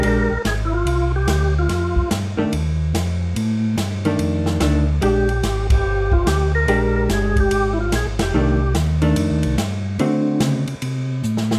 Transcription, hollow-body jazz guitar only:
X:1
M:4/4
L:1/8
Q:"Swing" 1/4=145
K:Bb
V:1 name="Hollow-body jazz guitar"
[_A,DG] z6 z | z3 [E,A,D] z4 | z3 [E,A,D]3 [E,A,D] z | [_A,DG] z6 z |
[_A,DG]4- [A,DG] z3 | [E,A,D] z2 [E,A,D]3 z2 | [D,A,C^F]3 z4 z |]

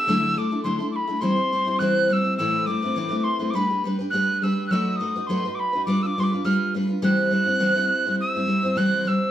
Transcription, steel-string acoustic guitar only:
X:1
M:4/4
L:1/16
Q:1/4=103
K:Dmix
V:1 name="Steel-string acoustic guitar"
[D,F,A,DEA]2 [A,DEA] [A,DEA] [D,F,A,DEA] [A,DEA]2 [A,DEA] [C,E,G,CEc] [G,CEc] [G,CEc] [G,CEc] [C,E,G,CEc]2 [G,CEc] [G,CEc] | [A,,E,A,CEB]2 [A,CEB] [A,CEB] [A,,E,A,CEB] [A,CEB]2 [A,CEB] [G,DGB] [DGB] [G,DGB] [DGB] [G,DGB]2 [G,DGB]2 | [F,A,^DFB]2 [A,DFB] [DFB] [F,A,DFB] [DFB]2 [DFB] [G,=D=FB] [DFB] [G,DFB] [DFB] [G,DFB]2 [G,DFB] [DFB] | [C,E,G,CEc]2 [G,CEc] [G,CEc] [C,E,G,CEc] [G,CEc]2 [G,CEc]2 [G,CEc] [G,CEc] [G,CEc] [C,E,G,CEc]2 [G,CEc]2 |]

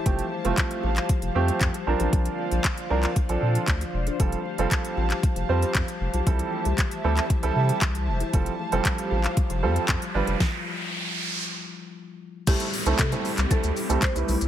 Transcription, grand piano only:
X:1
M:4/4
L:1/16
Q:1/4=116
K:C
V:1 name="Grand piano"
[F,A,CG] z2 [F,A,CF]3 z4 [F,A,CG]3 z [F,CD_B]2- | [F,CD_B]4 z2 [F,CDB] z2 [F,CDA]3 z4 | [G,CFA] z2 [G,CFA]3 z4 [G,CFc]3 z3 | [G,CEA]3 z3 [G,CEA] z2 [G,CEA]3 z4 |
[G,CFA] z2 [G,CFA]3 z4 [G,CFA]3 z [G,DFB]2 | z16 | [G,A,CEA] z2 [G,A,CEA] z [G,A,CEA] z2 [G,A,CEA] z2 [G,A,CEA] z [G,A,CEB] z2 |]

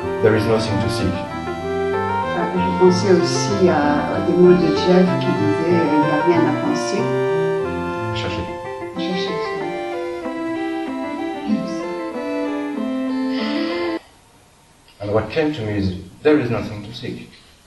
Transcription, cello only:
X:1
M:2/4
L:1/16
Q:1/4=95
K:F
V:1 name="Cello" clef=bass
F,,2 A,,2 B,,2 G,,2 | E,,2 F,,2 G,,2 E,,2 | F,,2 A,,2 C,2 G,,2 | E,,2 G,,2 D,,2 F,,2 |
C,2 A,,2 B,,2 D,2 | =B,,2 =B,2 C,2 E,2 | F,,2 A,,2 E F G F | [K:C] E G A G F4 |
E4 C D E D | C E F E D4 | C4 D E F E |]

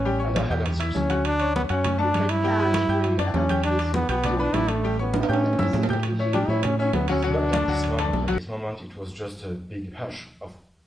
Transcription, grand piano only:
X:1
M:4/4
L:1/8
Q:1/4=200
K:Amix
V:1 name="Grand piano"
[G,Gg] [Ccc']2 [Ggg']2 [Eee']2 [Fff']- | [Fff'] [Ccc']2 [Fff'] [Ccc'] [A,Aa] [Ccc']2 | [G,Gg] [B,Bb]2 [Ggg']2 [Ddd']2 [Ggg']- | [Ggg'] [Ddd']2 [Ggg'] [Ddd'] [B,Bb] [Ddd']2 |
[G,Gg] [Ccc']2 [Ggg']2 [Eee']2 [Ggg'] | z [Cce] [G,Gg] [Cce]2 [Cce]2 [F,Ff] | [F,Ff]2 [A,Ad] [F,Ff]2 [A,Ad]2 [F,Ff] |]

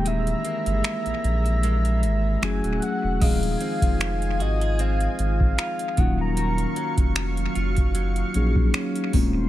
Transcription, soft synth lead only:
X:1
M:4/4
L:1/16
Q:"Swing 16ths" 1/4=76
K:Ebdor
V:1 name="Soft synth lead"
=e12 a2 g2 | f6 e2 f6 g b- | b3 z12 z |]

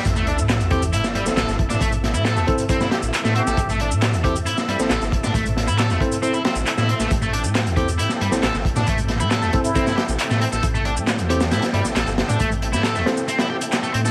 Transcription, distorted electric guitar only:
X:1
M:4/4
L:1/16
Q:1/4=136
K:Am
V:1 name="Distorted electric guitar"
z A, D z3 G z E z G, z A z2 D | A, z2 E A A, z2 C E G z2 A, C A | z A, D z3 G z E z G, z A z2 D | A, z2 E A A, z2 C E C z2 E C A, |
z A, D z3 G z E z G, z A z2 D | A, z2 E A A, z2 C E G z2 A, C A | z A, D z3 G z E z G, z A z2 D | A, z2 E A A, z2 C E G z2 A, C A |]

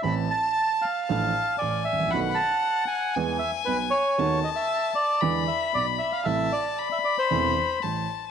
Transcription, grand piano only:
X:1
M:4/4
L:1/16
Q:1/4=116
K:Am
V:1 name="Grand piano" clef=bass
[A,,,A,,E,A,CA]2 z6 [A,,,A,,F,A,DA]2 z2 [A,,,A,,]2 z/2 ^G,,,/2 A,,,/2 _B,,,/2 | [B,,,B,,^D,A,B,^F]2 z6 [E,,E,^G,B,^G]2 z2 [B,,,B,,]2 z2 | [^D,,^D,A,B,^F]2 z6 [E,,=D,E,^G,B,E]2 z2 [B,,,B,,]2 z2 | [A,,,A,,C,E,A,E]2 z6 [E,,,E,,C,E,A,E]2 z2 [A,,,A,,]2 z2 |]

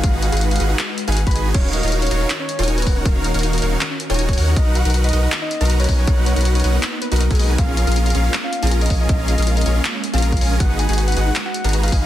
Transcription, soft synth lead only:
X:1
M:4/4
L:1/16
Q:1/4=159
K:Ebm
V:1 name="Soft synth lead"
f z f2 z f2 z4 a z c'2 z | d z e2 z d3 z d3 z c2 B- | B z B2 z B2 z4 d z d2 z | ^d2 ^f2 z d3 z d3 z _d z d- |
d z d2 z d2 z4 ^A2 _A2 z | f z f2 z f3 z f3 z e z e- | e z e2 z e2 z4 f z f2 z | g z a2 z g3 z g3 z f z f |]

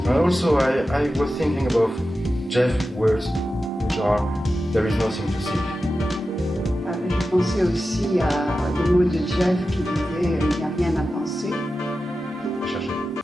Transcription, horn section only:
X:1
M:4/4
L:1/16
Q:"Swing 16ths" 1/4=109
K:Eblyd
V:1 name="Horn section"
z16 | z16 | z3 [EGBd] z3 [EGBd] [EGBd] z2 [EGBd] z4 | z3 [FABd] z [FABd] z4 z [FABd] z [FABd] z [FABd] |
z3 [EGBd] z3 [EGBd] [EGBd] z2 [EGBd] z4 | z3 [FAcd] z [FAcd] z4 z [FAcd] z [FAcd] z [FAcd] |]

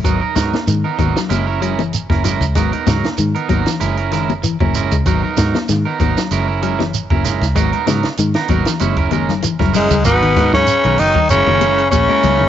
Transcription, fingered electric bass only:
X:1
M:4/4
L:1/16
Q:"Swing 16ths" 1/4=96
K:G#m
V:1 name="Fingered electric bass" clef=bass
G,,, z G,, z G,, z G,,, z F,,,4- F,,, F,,,2 C,, | G,,, z G,, z G,, z G,,, z F,,,4- F,,, F,,,2 C,, | G,,, z G,, z G,, z G,,, z F,,,4- F,,, F,,,2 C,, | G,,, z G,, z G,, z G,,, z F,,,4- F,,, F,,,2 C,, |
G,,,2 G,,2 z B,,, F,,, z F,,, F,,,3 A,,, z C,, F,,, |]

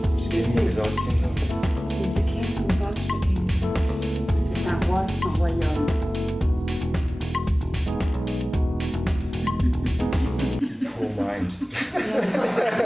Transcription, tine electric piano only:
X:1
M:4/4
L:1/16
Q:1/4=113
K:F#dor
V:1 name="Tine electric piano"
[A,B,EG]8- [A,B,EG]3 [A,B,EA]4- [A,B,EA] | [A,B,EG]8- [A,B,EG]3 [A,B,EA]4- [A,B,EA] | [A,B,EG]8- [A,B,EG]3 [A,B,EA]4- [A,B,EA] | [G,B,DF]8- [G,B,DF]3 [G,B,DG]4- [G,B,DG] |
[G,B,DF]8- [G,B,DF]3 [G,B,DG]4- [G,B,DG] |]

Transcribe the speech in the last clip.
It's qu'il king était. without kingdom. He's the king without a kingdom. C'est un roi sans royaume. Poor mind.